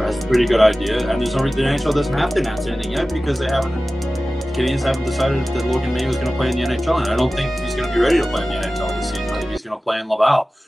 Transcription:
Already playing: G#1 F#3 G#3 B3 C#4 D#4 F#4 G#4 A#4 B4
0.08 B3 G#5
0.21 F#3 D#5, closed hi-hat
0.34 F#4, closed hi-hat
0.47 F#3 D#5, closed hi-hat
0.61 B3
0.73 F#3 F#4, closed hi-hat
0.87 D#4 F#4, closed hi-hat
1.00 F#3 F#4, closed hi-hat
1.13 B3 F#4
1.26 F#3, closed hi-hat
1.39 F#4, closed hi-hat
1.52 F#3, closed hi-hat
1.65 B3
1.78 F#3 F#5, closed hi-hat
1.92 D#4, closed hi-hat
2.05 F#3, closed hi-hat
2.18 B3 G#5
2.31 F#3 D#5, closed hi-hat
2.44 F#4, closed hi-hat
2.57 F#3 D#5, closed hi-hat
2.70 B3 F#5
2.83 F#3 F#4, closed hi-hat
2.97 D#4 F#4, closed hi-hat
3.10 C#2 F3 C#4 F4, closed hi-hat
3.23 B3 F4
3.36 F3, closed hi-hat
3.40 G#4 D#5 F5
3.49 F4, closed hi-hat
3.62 F3, closed hi-hat
3.76 B3
3.88 F3 F5, closed hi-hat
4.02 C#4, closed hi-hat
4.15 F3, closed hi-hat
4.28 B3 G#5
4.41 F3 C#5, closed hi-hat
4.55 F4, closed hi-hat
4.67 F3 C#5, closed hi-hat
4.80 B3 F5
4.94 F3 F4, closed hi-hat
5.07 C#4 F4, closed hi-hat
5.20 F3 F4, closed hi-hat
5.34 B3 F4
5.47 F3, closed hi-hat
5.60 F4, closed hi-hat
5.73 F3, closed hi-hat
5.86 B3
5.99 F3 F5, closed hi-hat
6.13 C#4, closed hi-hat
6.26 F3, closed hi-hat
6.39 B3 G#5
6.51 C#4 B4, closed hi-hat
6.65 C#4 F5, closed hi-hat
6.78 B3 F4, closed hi-hat
6.91 F4 G#4
7.04 F4 G#4, closed hi-hat
7.17 C#4 C#5, closed hi-hat
7.30 G#1 F#3 G#3 F#4 D#5, closed hi-hat
7.44 B3 F#4 B4
7.51 D#4
7.57 F#3, closed hi-hat
7.71 F#4, closed hi-hat
7.83 G#4 F5, closed hi-hat
7.96 B3
8.09 F#3 F#5, closed hi-hat
8.15 A#5
8.23 D#4, closed hi-hat
8.36 F#3 F5, closed hi-hat
8.50 B3 G#5
8.62 F#3 D#5 F5, closed hi-hat
8.76 F#4, closed hi-hat
8.89 G#4 D#5, closed hi-hat
9.02 B3 F#5
9.15 F#3 F#4 D#5, closed hi-hat
9.28 D#4 F#4, closed hi-hat
9.42 F#3 F#4 C#5, closed hi-hat
9.55 F#4

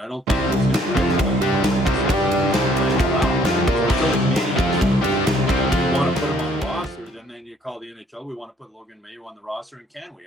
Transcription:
0.29 C2 C3 G3 C4 G4 E5 C6, kick, ride
0.50 C2 C3 G3, ride
0.74 snare, ride
0.95 F2 F3 C4 F4, kick, ride
1.09 snare
1.18 C2 C3 G3, kick, ride
1.40 G2 G3 D4 G4, ride
1.62 C2 C3 G3, snare, ride
1.85 C2 C3 G3 C4, kick, ride
2.06 G2 G3 D4 G4 D5 D6, kick, ride
2.32 ride
2.52 C2 C3 G3 C4 E5 C6, snare, ride
2.77 ride
2.89 snare
2.97 F2 F3 C4 F4, kick, ride
3.21 C2 C3 G3 C4, kick, ride
3.43 F2 F3 C4 F4, snare, ride
3.67 A#2 A#3 F4 A#4, kick, ride
3.89 C2 C3 G3 C4, kick, crash
4.12 C2 C3 G3, ride
4.36 snare, ride
4.56 F2 F3 C4 F4, kick, ride
4.72 snare
4.79 C2 C3 G3, kick, ride
5.01 G2 G3 D4 G4, ride
5.25 C2 C3 G3, snare, ride
5.48 C2 C3 G3 C4, kick, ride
5.70 F2 F3 C4 F4 C5, kick, ride
5.95 ride
6.15 D#2 D#3 A#3 D#4 A#4 A#5, snare, ride
6.39 ride
6.61 C2 C3 G3 C4 E4 C5 G5, kick, ride
6.84 F2 F3 C4 F4, kick, ride
7.05 C2 C3 G3 C4, snare, ride
7.30 snare
7.41 floor tom

